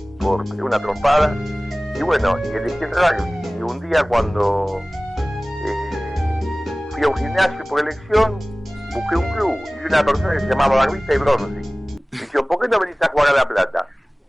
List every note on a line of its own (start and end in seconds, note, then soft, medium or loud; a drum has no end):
0.00 0.16 C#2 medium
0.00 0.17 C#3 soft
0.00 0.16 D#4 medium
0.00 0.16 G#4 medium
0.00 0.16 A#4 medium
0.20 1.16 G#1 loud
0.20 1.17 G#3 medium
0.20 1.15 D#4 soft
0.20 1.15 G4 medium
0.20 1.16 C5 medium
0.20 kick medium
0.20 cross-stick medium
0.20 closed hi-hat medium
0.46 closed hi-hat soft
0.71 0.94 F5 medium
0.71 0.96 F5 medium
0.71 closed hi-hat soft
0.96 1.19 G5 medium
0.96 1.25 G5 loud
0.96 kick soft
0.96 closed hi-hat soft
1.20 2.15 C2 medium
1.20 2.16 G#3 medium
1.20 1.90 D#4 soft
1.20 1.90 G4 soft
1.20 1.90 C5 medium
1.20 1.70 F5 medium
1.20 1.73 F5 medium
1.20 kick medium
1.20 cross-stick medium
1.20 closed hi-hat medium
1.46 closed hi-hat soft
1.70 2.19 D#5 medium
1.70 2.22 D#5 medium
1.70 closed hi-hat soft
1.94 2.40 C#4 medium
1.94 2.40 G#4 medium
1.94 2.40 C5 medium
1.94 kick soft
1.94 cross-stick medium
1.94 closed hi-hat soft
2.18 3.15 A#1 loud
2.18 3.15 A#3 medium
2.18 2.69 C#5 medium
2.18 2.73 C#5 medium
2.18 kick medium
2.18 closed hi-hat soft
2.43 2.64 C#4 medium
2.43 2.64 G#4 medium
2.43 2.64 C5 medium
2.43 closed hi-hat soft
2.67 3.00 C#4 medium
2.67 3.00 G#4 medium
2.67 3.00 C5 medium
2.67 2.93 F5 medium
2.67 cross-stick medium
2.67 closed hi-hat soft
2.71 2.94 F5 medium
2.92 3.63 G5 medium
2.92 3.65 G5 medium
2.92 kick soft
2.92 closed hi-hat soft
3.17 4.14 F2 medium
3.17 4.15 F3 soft
3.17 3.38 C#4 soft
3.17 3.39 G#4 soft
3.17 3.39 C5 medium
3.17 kick medium
3.17 closed hi-hat medium
3.42 4.13 C#4 medium
3.42 4.13 G#4 medium
3.42 4.13 C5 medium
3.42 cross-stick medium
3.42 closed hi-hat soft
3.68 closed hi-hat soft
3.93 kick soft
3.93 closed hi-hat soft
4.17 5.13 F#1 medium
4.17 5.14 F#3 medium
4.17 4.84 D#4 medium
4.17 4.84 G#4 medium
4.17 4.84 A#4 medium
4.17 kick medium
4.17 cross-stick medium
4.17 closed hi-hat medium
4.43 closed hi-hat soft
4.67 4.90 F5 medium
4.67 4.95 F5 medium
4.67 closed hi-hat soft
4.92 5.17 F#5 medium
4.92 5.20 F#5 medium
4.92 kick soft
4.92 closed hi-hat soft
5.16 6.12 C#2 medium
5.16 6.14 C#3 medium
5.16 5.66 D#4 soft
5.16 5.66 G#4 soft
5.16 5.66 A#4 soft
5.16 5.41 G#5 medium
5.16 5.43 G#5 medium
5.16 kick medium
5.16 cross-stick medium
5.16 closed hi-hat medium
5.41 5.88 A#5 medium
5.41 5.96 A#5 loud
5.41 closed hi-hat soft
5.67 closed hi-hat soft
5.91 6.37 C#4 medium
5.91 6.37 G4 medium
5.91 6.37 A#4 medium
5.91 6.16 G#5 medium
5.91 6.19 G#5 medium
5.91 kick soft
5.91 cross-stick medium
5.91 closed hi-hat soft
6.16 7.12 D#2 medium
6.16 7.13 D#3 medium
6.16 6.42 G5 medium
6.16 kick soft
6.16 closed hi-hat soft
6.41 6.62 C#4 medium
6.41 6.62 G4 medium
6.41 6.62 A#4 medium
6.41 6.64 A#5 medium
6.41 6.69 A#5 medium
6.41 closed hi-hat soft
6.65 6.98 C#4 medium
6.65 6.98 G4 medium
6.65 6.98 A#4 medium
6.65 6.91 G#5 medium
6.65 6.95 G#5 medium
6.65 cross-stick medium
6.65 closed hi-hat soft
6.91 7.91 G5 medium
6.91 kick soft
6.91 closed hi-hat soft
7.15 8.11 A#1 medium
7.15 8.12 A#2 medium
7.15 7.30 C#4 soft
7.15 7.30 G4 soft
7.15 7.30 A#4 medium
7.15 kick medium
7.15 closed hi-hat medium
7.40 8.11 C#4 medium
7.40 8.11 G4 medium
7.40 8.11 A#4 medium
7.40 cross-stick medium
7.40 closed hi-hat soft
7.65 closed hi-hat soft
7.91 kick soft
7.91 closed hi-hat soft
8.15 9.11 G#1 medium
8.15 9.12 G#3 medium
8.15 9.11 C4 soft
8.15 9.11 G4 medium
8.15 9.11 A#4 medium
8.15 kick medium
8.15 cross-stick medium
8.15 closed hi-hat medium
8.41 closed hi-hat soft
8.65 8.89 F5 medium
8.65 8.94 F5 medium
8.65 closed hi-hat soft
8.90 9.15 G5 medium
8.90 9.16 G5 medium
8.90 kick soft
8.90 closed hi-hat soft
9.15 10.10 D#2 medium
9.15 10.11 D#3 soft
9.15 9.85 C4 soft
9.15 9.85 G4 medium
9.15 9.86 A#4 medium
9.15 9.38 F5 medium
9.15 9.39 F5 medium
9.15 kick medium
9.15 cross-stick soft
9.15 closed hi-hat medium
9.40 9.63 F5 medium
9.40 9.69 F5 medium
9.40 closed hi-hat soft
9.64 10.13 D#5 medium
9.64 10.15 D#5 medium
9.64 closed hi-hat soft
9.89 10.34 G#3 medium
9.89 10.35 D#4 medium
9.89 10.35 G4 medium
9.89 kick soft
9.89 cross-stick medium
9.89 closed hi-hat soft
10.14 11.09 F1 loud
10.14 11.11 F3 medium
10.14 10.60 D#5 medium
10.14 10.67 D#5 medium
10.14 kick medium
10.14 closed hi-hat medium
10.39 10.60 G#3 medium
10.39 10.60 D#4 medium
10.39 10.60 G4 medium
10.39 closed hi-hat soft
10.63 10.96 G#3 medium
10.63 10.96 D#4 medium
10.63 10.96 G4 medium
10.63 10.88 G5 medium
10.63 10.92 G5 medium
10.63 cross-stick medium
10.63 closed hi-hat soft
10.88 11.62 F5 medium
10.88 11.64 F5 medium
10.88 kick soft
10.88 closed hi-hat soft
11.14 11.97 C2 medium
11.14 11.97 C3 soft
11.14 11.28 G#3 soft
11.14 11.29 D#4 soft
11.14 11.28 G4 soft
11.14 kick medium
11.14 closed hi-hat soft
11.38 11.97 G#3 medium
11.38 11.97 D#4 medium
11.38 11.97 G4 medium
11.38 cross-stick medium
11.38 closed hi-hat soft
11.63 closed hi-hat soft
11.88 kick soft
11.88 closed hi-hat soft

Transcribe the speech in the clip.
por una trompada, y bueno, y elegí el rugby. Y un día cuando eh, fui a un gimnasio por elección, busqué un club, y vi una persona que se llamaba Barbita y Bronzi. Me dijo, ¿por qué no venís a jugar a La Plata?